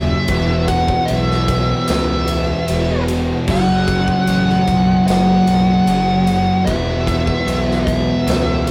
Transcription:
Already playing: D#1 F#2 C#3 F#3 C#4 G#4 E5
0.28 E1 E2 B2 E3 B3 F#4, kick, ride
0.68 F#5, kick, ride
0.88 kick
1.05 E5, ride
1.10 B1
1.31 snare
1.48 kick, ride
1.88 C#2 E5, snare, ride
2.28 ride
2.68 E1, ride
3.08 E2 B2 E3, ride
3.45 F#1 F#2 C#3 F#3 C#4 G#4, kick, crash
3.49 F#3 F#5
3.88 kick, ride
4.08 kick
4.27 A1, ride
4.49 snare
4.68 B1, kick, ride
5.07 F#1 F#5, snare, ride
5.46 B1, ride
5.87 F#1, ride
6.27 F#2 C#3 F#3, ride
6.66 E1 E2 B2 E3 B3 F#4 E5, kick, ride
7.07 kick, ride
7.27 kick
7.46 B1, ride
7.71 snare
7.86 E5, kick, ride
8.26 C#2, ride
8.30 snare
8.67 ride

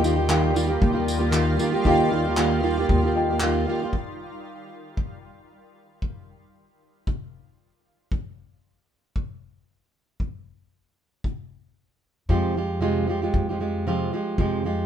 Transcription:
Already playing: D#2 D#3 G3 F4 D#5 G5
0.03 D#3 A#3 F4 G4, tambourine
0.16 A#3 F4 G4
0.29 D#3 A#3 F4 G4, clap
0.54 D#3 A#3 F4 G4, tambourine
0.68 A#3 F4 G4
0.82 D#2, kick
0.93 A#3 F4 G4
1.08 tambourine
1.19 A#3 F4 G4
1.31 D#3 A#3 F4 G4, clap
1.58 D#3 A#3 F4 G4, tambourine
1.72 A#3 F4 G4
1.84 D#2 D#3 A#3 F4 G4 D#5 G5, kick
2.11 D#3 A#3 F4 G4
2.25 A#3 F4 G4
2.37 D#3 A#3 F4 G4, clap
2.62 D#3 A#3 F4 G4
2.78 A#3 F4 G4
2.89 D#2, kick
3.04 A#3 F4 G4
3.15 F4 D#5 G5
3.30 A#3 F4 G4
3.40 D#3 A#3 F4 G4, clap
3.67 D#3 A#3 F4 G4
3.82 A#3 F4 G4
3.93 kick
4.97 kick
6.02 kick
7.07 kick
8.12 kick
9.16 kick
10.20 kick
11.24 kick
12.29 F2 C3 F3 G#3 F4 G4, kick
12.55 F3 G#3 F4 G4
12.81 F2 C3 F3 G#3 F4 G4
13.07 F3 G#3 F4 G4
13.22 F3 G#3 F4 G4
13.34 F2, kick
13.49 F3 G#3 F4 G4
13.60 F3 G#3 F4 G4
13.87 F2 C3 F3 G#3 F4 G4
14.13 F3 G#3 F4 G4
14.38 F2 C3 F3 G#3 F4 G4, kick
14.64 F3 G#3 F4 G4

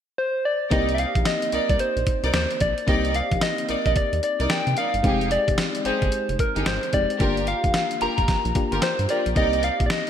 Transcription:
0.18 C5
0.45 D5
0.71 C2 A#3 C4 D#4 G4 A#4 D5 D#5, kick, closed hi-hat
0.89 closed hi-hat
0.94 E5, closed hi-hat
0.99 F5
1.15 A#1, kick, closed hi-hat
1.25 D#5, snare, closed hi-hat
1.42 closed hi-hat
1.52 C2 D#4 A#4 D5, closed hi-hat
1.69 C2 D5, kick, closed hi-hat
1.79 C5, closed hi-hat
1.96 A#1, closed hi-hat
2.07 kick, closed hi-hat
2.23 C2 D#4 A#4 D5, closed hi-hat
2.34 D#2 C5, snare, closed hi-hat
2.51 closed hi-hat
2.60 A#1 D5, kick, closed hi-hat
2.78 closed hi-hat
2.87 C2 A#3 C4 D#4 G4 A#4 D5 D#5, kick, closed hi-hat
3.05 closed hi-hat
3.14 F5, closed hi-hat
3.32 A#1, kick, closed hi-hat
3.41 D#5, snare, closed hi-hat
3.58 closed hi-hat
3.68 A#1 D#4 A#4 D5, closed hi-hat
3.86 A#1 D#5, kick, closed hi-hat
3.96 D5, kick, closed hi-hat
4.13 D#2, closed hi-hat
4.23 D5, closed hi-hat
4.39 C2 D#4 A#4 D5, closed hi-hat
4.50 G5, snare, closed hi-hat
4.67 C3, closed hi-hat
4.76 D#4 A#4 D5 F5, closed hi-hat
4.94 G1, closed hi-hat
5.03 F1 G#3 C4 D#4 G4 G#4, kick, closed hi-hat
5.21 closed hi-hat
5.31 D5, closed hi-hat
5.48 F1, kick, closed hi-hat
5.58 snare, closed hi-hat
5.75 closed hi-hat
5.85 G1 D#4 G4 G#4 C5, closed hi-hat
6.02 G1, kick, closed hi-hat
6.12 closed hi-hat
6.29 F1, closed hi-hat
6.39 A#4, kick, closed hi-hat
6.56 G1 D#4 G4 G#4, closed hi-hat
6.66 G#1 C5, snare, closed hi-hat
6.83 closed hi-hat
6.93 F1 G#3 C4 D#4 G4 D5, kick, closed hi-hat
7.10 closed hi-hat
7.19 G1 A#3 D4 F4 G4 A#4, kick, closed hi-hat
7.37 closed hi-hat
7.47 F5, closed hi-hat
7.64 F1, kick, closed hi-hat
7.74 snare, closed hi-hat
7.91 closed hi-hat
8.01 F1 F4 G4 A#4 A#5, closed hi-hat
8.18 F1, kick, closed hi-hat
8.28 kick, snare, closed hi-hat
8.45 A#1, closed hi-hat
8.55 A#3 D4 F4 G4, kick, closed hi-hat
8.72 G1 F4 G4 A#4, closed hi-hat
8.82 C5, snare, closed hi-hat
8.99 G2, closed hi-hat
9.09 F4 G4 A#4 D5, closed hi-hat
9.26 A#1, closed hi-hat
9.35 C2 A#3 C4 D#4 G4 A#4 D5 D#5, kick, closed hi-hat
9.53 closed hi-hat
9.63 F5, closed hi-hat
9.80 A#1, kick, closed hi-hat
9.86 D5, snare, closed hi-hat
9.92 D#5

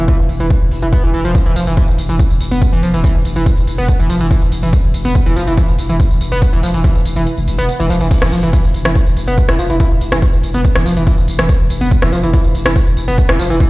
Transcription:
0.08 E3, kick, closed hi-hat
0.19 E1
0.29 E1, open hi-hat
0.40 E1 E3, closed hi-hat
0.50 kick, closed hi-hat
0.61 E1
0.71 E1, open hi-hat
0.82 E1 E3, closed hi-hat
0.93 B3, kick, closed hi-hat
1.03 E1 E3
1.14 E1 E3, open hi-hat
1.25 E1 F3, closed hi-hat
1.35 kick, closed hi-hat, tambourine
1.46 E1 E3
1.56 E1 F3, open hi-hat, tambourine
1.67 E1 E3, closed hi-hat, tambourine
1.77 E3, kick, closed hi-hat, tambourine
1.88 E1, tambourine
1.98 E1, open hi-hat, tambourine
2.09 E1 E3, closed hi-hat, tambourine
2.19 kick, closed hi-hat, tambourine
2.30 E1, tambourine
2.41 E1, open hi-hat, tambourine
2.51 E1 B3, closed hi-hat, tambourine
2.62 kick, closed hi-hat, tambourine
2.73 E1 E3, tambourine
2.83 E1 F3, open hi-hat, tambourine
2.94 E1 E3, closed hi-hat, tambourine
3.04 E3, kick, closed hi-hat, tambourine
3.15 E1
3.25 E1, open hi-hat, tambourine
3.36 E1 E3, closed hi-hat, tambourine
3.46 kick, closed hi-hat, tambourine
3.57 E1, tambourine
3.67 E1, open hi-hat, tambourine
3.78 E1 B3, closed hi-hat, tambourine
3.88 kick, closed hi-hat, tambourine
3.99 E1 E3, tambourine
4.10 E1 F3, open hi-hat, tambourine
4.20 E1 E3, closed hi-hat, tambourine
4.31 E3, kick, closed hi-hat, tambourine
4.42 E1, tambourine
4.52 E1, open hi-hat, tambourine
4.63 E1 E3, closed hi-hat, tambourine
4.73 kick, closed hi-hat, tambourine
4.84 E1
4.94 E1, open hi-hat, tambourine
5.05 E1 B3, closed hi-hat, tambourine
5.15 kick, closed hi-hat, tambourine
5.26 E1 E3, tambourine
5.36 E1 F3, open hi-hat, tambourine
5.47 E1 E3, closed hi-hat, tambourine
5.57 E3, kick, closed hi-hat, tambourine
5.68 E1, tambourine
5.79 E1, open hi-hat, tambourine
5.89 E1 E3, closed hi-hat, tambourine
6.00 kick, closed hi-hat, tambourine
6.11 E1, tambourine
6.21 E1, open hi-hat, tambourine
6.32 E1 B3, closed hi-hat, tambourine
6.42 kick, closed hi-hat, tambourine
6.53 E1 E3, tambourine
6.63 E1 F3, open hi-hat, tambourine
6.74 E1 E3, closed hi-hat, tambourine
6.84 E3, kick, closed hi-hat, tambourine
6.95 E1, tambourine
7.05 E1, open hi-hat, tambourine
7.16 E1 E3, closed hi-hat, tambourine
7.27 closed hi-hat, tambourine
7.37 E1, tambourine
7.48 E1, open hi-hat, tambourine
7.58 E1 B3, closed hi-hat, tambourine
7.69 closed hi-hat, tambourine
7.80 E1 E3, tambourine
7.90 E1 F3, open hi-hat, tambourine
8.01 E1 E3, closed hi-hat, tambourine
8.11 kick, closed hi-hat, crash, tambourine
8.22 E1 E3, cross-stick
8.32 E1 F3, open hi-hat, tambourine
8.43 E1 E3, closed hi-hat, tambourine
8.53 E3, kick, closed hi-hat, tambourine
8.64 E1, tambourine
8.74 E1, open hi-hat, tambourine
8.85 E1 E3, cross-stick, closed hi-hat, tambourine
8.95 kick, closed hi-hat, tambourine
9.06 E1, tambourine
9.16 E1, open hi-hat, tambourine
9.27 E1 B3, closed hi-hat, tambourine
9.38 kick, closed hi-hat, tambourine
9.49 E1 E3, cross-stick, tambourine
9.59 E1 F3, open hi-hat, tambourine
9.70 E1 E3, closed hi-hat, tambourine
9.80 E3, kick, closed hi-hat, tambourine
9.91 E1
10.01 E1, open hi-hat, tambourine
10.12 E1 E3, cross-stick, closed hi-hat, tambourine
10.22 kick, closed hi-hat, tambourine
10.33 E1, tambourine
10.43 E1, open hi-hat, tambourine
10.54 E1 B3, closed hi-hat, tambourine
10.64 kick, closed hi-hat, tambourine
10.75 E1 E3, cross-stick, tambourine
10.86 E1 F3, open hi-hat, tambourine
10.97 E1 E3, closed hi-hat, tambourine
11.07 E3, kick, closed hi-hat, tambourine
11.18 E1, tambourine
11.28 E1, open hi-hat, tambourine
11.39 E1 E3, cross-stick, closed hi-hat
11.49 kick, closed hi-hat, tambourine
11.60 E1
11.70 E1, open hi-hat, tambourine
11.81 E1 B3, closed hi-hat, tambourine
11.91 kick, closed hi-hat, tambourine
12.02 E1 E3, cross-stick, tambourine
12.12 E1 F3, open hi-hat, tambourine
12.23 E1 E3, closed hi-hat, tambourine
12.34 E3, kick, closed hi-hat, tambourine
12.44 E1, tambourine
12.55 E1, open hi-hat, tambourine
12.66 E1 E3, cross-stick, closed hi-hat, tambourine
12.76 kick, closed hi-hat, tambourine
12.87 E1, tambourine
12.97 E1, open hi-hat, tambourine
13.08 E1 B3, closed hi-hat, tambourine
13.18 kick, closed hi-hat, tambourine
13.29 E1 E3, cross-stick
13.39 E1 F3, open hi-hat, tambourine
13.50 E1 E3, closed hi-hat, tambourine
13.60 E3, kick, closed hi-hat, tambourine

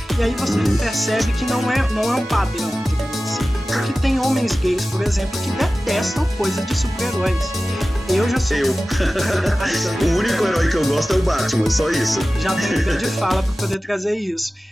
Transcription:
Already playing: A3 E5 B5
0.10 F#1 G#4, muted clean electric guitar stroke, kick, snare, closed hi-hat, ride, tambourine
0.23 A3 B3 E4 G#4, closed hi-hat, tambourine
0.38 F#2, cross-stick, open hi-hat, tambourine
0.51 F#2 A3 B3 E4 G#4, closed hi-hat, tambourine
0.65 A1 G#3 A3 A4 G#5 C#6, kick, closed hi-hat, crash, ride, tambourine
0.79 A3, closed hi-hat, tambourine, cowbell
0.93 A2 C#4, open hi-hat, tambourine
1.07 B3 C#4 E4 G#4, closed hi-hat, tambourine
1.20 A1 G#3 C#5, kick, snare, closed hi-hat, ride, tambourine
1.34 A3, closed hi-hat, tambourine
1.48 A2 B3 C#4 E4 F#4, open hi-hat, tambourine, cowbell
1.62 E4, closed hi-hat, tambourine
1.75 A1 G#3 C#5, kick, closed hi-hat, ride, tambourine
1.89 A3, closed hi-hat, tambourine
2.03 A2 C#4, open hi-hat, tambourine
2.17 E4 B4, cross-stick, closed hi-hat, tambourine, cowbell
2.30 A1 G#3, kick, snare, closed hi-hat, ride, tambourine
2.44 A3, closed hi-hat, tambourine
2.58 A2 C#4 A4, open hi-hat, tambourine
2.72 A2 E4, closed hi-hat, tambourine
2.85 A1 G#3 G#4, kick, closed hi-hat, ride, tambourine
2.99 A3, closed hi-hat, tambourine, cowbell
3.13 A2 C#4, open hi-hat, tambourine
3.27 B3 C#4 E4 G#4, closed hi-hat, tambourine
3.40 A1 G#3, kick, snare, closed hi-hat, ride, tambourine
3.55 A3, cross-stick, closed hi-hat, tambourine
3.68 A2 B3 C#4 E4 F#4, open hi-hat, tambourine, cowbell
3.82 E4, closed hi-hat, tambourine
3.96 A1 G#3, kick, closed hi-hat, ride, tambourine
4.10 A2 A3, closed hi-hat, tambourine
4.23 A2 C#4, open hi-hat, tambourine
4.36 E4, closed hi-hat, tambourine, cowbell
4.51 A1 G#3, kick, snare, closed hi-hat, ride, tambourine
4.65 A3, closed hi-hat, tambourine
4.78 A2 C#4, cross-stick, open hi-hat, tambourine
4.92 A2 E4, closed hi-hat, tambourine
5.06 F#1 F#3 E5 B5, kick, closed hi-hat, ride, tambourine
5.19 G#3, closed hi-hat, tambourine, cowbell
5.33 F#2 A3 A4, open hi-hat, tambourine
5.47 A3 B3 E4 G#4, closed hi-hat, tambourine
5.61 F#1 F#3 A4, kick, snare, closed hi-hat, ride, tambourine
5.75 G#3, closed hi-hat, tambourine
5.88 F#2 A3 B3 E4 F#4 B4, open hi-hat, tambourine, cowbell
6.03 B3, closed hi-hat, tambourine
6.16 F#1 F#3, kick, closed hi-hat, ride, tambourine
6.30 G#3, closed hi-hat, tambourine
6.43 F#2 A3 A4, open hi-hat, tambourine
6.58 B3, cross-stick, closed hi-hat, tambourine, cowbell
6.71 F#1 F#3, kick, snare, closed hi-hat, ride, tambourine
6.85 G#3, closed hi-hat, tambourine
6.98 F#2 A3 C#5, open hi-hat, tambourine
7.13 F#2 B3, closed hi-hat, tambourine
7.26 F#1 F#3, kick, closed hi-hat, ride, tambourine
7.41 G#3, closed hi-hat, tambourine, cowbell
7.54 F#2 A3, open hi-hat, tambourine
7.67 A3 B3 E4 G#4, closed hi-hat, tambourine
7.81 F#1 F#3, kick, snare, closed hi-hat, ride, tambourine
7.95 G#3, cross-stick, closed hi-hat, tambourine
8.08 F#2 A3 B3 E4 F#4, open hi-hat, tambourine, cowbell
8.23 B3, closed hi-hat, tambourine
8.36 F#1 F#3, kick, closed hi-hat, ride, tambourine
8.50 F#2 G#3, closed hi-hat, tambourine
8.64 F#2 A3, open hi-hat, tambourine
8.78 G#3, closed hi-hat, tambourine, cowbell
8.91 F#1 F#3, kick, snare, closed hi-hat, ride, tambourine
9.05 F#4, closed hi-hat, tambourine
9.19 F#2 B3, cross-stick, open hi-hat, tambourine
9.33 F#2 F#4, closed hi-hat, tambourine
9.46 A1 G#3 A4 C#6, kick, closed hi-hat, ride, tambourine
9.60 A3, closed hi-hat, tambourine, cowbell
9.74 A2 C#4, open hi-hat, tambourine
9.87 B3 C#4 E4 G#4, closed hi-hat, tambourine
10.01 A1 G#3 B4, kick, snare, closed hi-hat, ride, tambourine
10.15 A3, closed hi-hat, tambourine
10.28 A2 B3 C#4 E4 F#4, open hi-hat, tambourine, cowbell
10.42 E4, closed hi-hat, tambourine
10.56 A1 G#3 C#5, kick, closed hi-hat, ride, tambourine
10.70 A3, closed hi-hat, tambourine
10.83 A2 C#4, open hi-hat, tambourine
10.98 E4, cross-stick, closed hi-hat, tambourine, cowbell
11.11 A1 G#3, kick, snare, closed hi-hat, ride, tambourine
11.25 A3, closed hi-hat, tambourine
11.38 A2 C#4, open hi-hat, tambourine
11.52 A2 E4, closed hi-hat, tambourine
11.66 A1 G#3 B4, kick, closed hi-hat, ride, tambourine
11.79 A3, closed hi-hat, tambourine, cowbell
11.94 A2 C#4 A4, open hi-hat, tambourine
12.07 B3 C#4 E4 G#4, closed hi-hat, tambourine
12.21 A1 G#3 C#5, kick, snare, closed hi-hat, ride, tambourine
12.35 A3, cross-stick, closed hi-hat, tambourine
12.48 A2 B3 C#4 E4 F#4, open hi-hat, tambourine, cowbell
12.63 E4, closed hi-hat, tambourine
12.76 A1 G#3, kick, closed hi-hat, ride, tambourine
12.90 A2 A3, closed hi-hat, tambourine
13.03 A2 C#4, open hi-hat, tambourine
13.17 E4, closed hi-hat, tambourine, cowbell
13.31 A1 G#3, kick, snare, closed hi-hat, ride, tambourine
13.45 A3, closed hi-hat, tambourine
13.58 A2 C#4, cross-stick, open hi-hat, tambourine

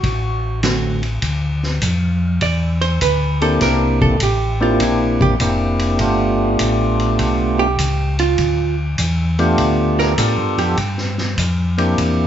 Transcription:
Already playing: F#4
0.03 A1, kick, ride
0.63 D3 A3 C4 F#4, snare, hi-hat pedal, ride
1.03 ride
1.22 D2, kick, ride
1.63 snare
1.82 F2, kick, hi-hat pedal, ride
2.41 E2 D5, kick, ride
2.81 C5, ride
3.01 D2 B4, kick, hi-hat pedal, ride
3.41 A#3 C4 D4 E4 G4 A4, ride
3.61 C2 A#4, kick, snare, ride
4.02 A4, kick
4.20 A1 G4, kick, hi-hat pedal, ride
4.60 A#3 C4 D4 E4 F4 G4
4.80 A#1 E4, kick, ride
5.21 G4, kick
5.40 F1 A#3 C4 D4 E4 G4, kick, hi-hat pedal, ride
5.79 ride
5.99 G1 A3 B3 D4 F4 G4, kick, ride
6.59 A1, kick, hi-hat pedal, ride
7.00 ride
7.19 B1, kick, ride
7.59 G4
7.79 C#2, kick, hi-hat pedal, ride
8.19 F4, ride
8.38 D2, kick, ride
8.98 E2, kick, hi-hat pedal, ride
9.39 A3 B3 D4 F4 G4, ride
9.58 D2, kick, ride
9.99 A#4, snare
10.18 A2 B3 D4 F4 G4 A4, kick, hi-hat pedal, ride
10.37 G2
10.57 F2 G4, ride
10.77 G2, kick, ride
10.98 snare
11.18 snare
11.38 F2, kick, hi-hat pedal, ride
11.78 A#3 C4 D4 E4 G4, ride
11.98 E2, kick, ride

